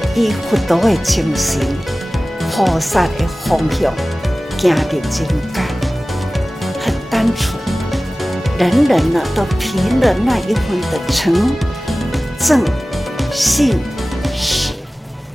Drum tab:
CC |----------------|----------------|----------------|----------------|
HH |xxoxxxoxxxoxxxox|xxoxxxoxxxoxxxox|xxoxxxoxxxoxxxox|xxoxxxoxxxoxxxox|
SD |----o------oo---|----o-------o---|----o------oo---|----o-------o---|
CG |------o--o------|----------o-----|------o--o------|----------o-----|
BD |o---o---o---o---|o---o---o---o---|o---o---o---o---|o---o---o---o---|

CC |----------------|x---------------|----------------|
HH |xxoxxxoxxxoxxxox|xxoxxxoxxxoxxxox|xxoxxxoxxxoxxxox|
SD |----o------oo---|----o-------o---|----o------oo---|
CG |---------o------|----------o-----|------o--o------|
BD |o---o---o---o---|o---o---o---o---|o---o---o---o---|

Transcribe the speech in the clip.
以佛陀的精神、菩萨的方向行入人间，很单纯，人人呢都凭了那一份的诚。正信实，